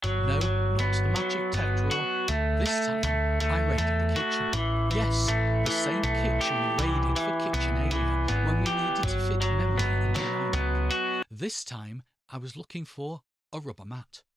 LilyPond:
<<
  \new Staff \with { instrumentName = "Clean electric guitar" } { \time 6/8 \key g \major \tempo 4. = 53 fis8 fis8 b8 fis8 b8 fis'8 | a8 a8 a8 a8 a8 fis'8 | e8 e8 a8 e8 a8 g'8 | e8 e8 b8 e8 b8 g'8 |
fis8 fis8 b8 fis8 b8 fis'8 | }
  \new Staff \with { instrumentName = "Picked electric bass" } { \clef bass \time 6/8 \key g \major g,,4 g,,8 r8 g,,8 r8 | d,8 r8 d,4 e,8 r8 | a,,4 a,,8 r8 b,,8 r8 | c,8 r8 c,4 aes,,8 r8 |
g,,4 g,,8 r8 cis,8 r8 | }
  \new DrumStaff \with { instrumentName = "Drums" } \drummode { \time 6/8 hh8 hh8 hh8 hh8 hh8 hh8 | hh8 hh8 hh8 hh8 hh8 hh8 | hh8 hh8 hh8 hh8 hh8 hh8 | hh8 hh8 hh8 hh8 hh8 hh8 |
<hh bd>8 hh8 hh8 <hh sn>8 hh8 hh8 | }
>>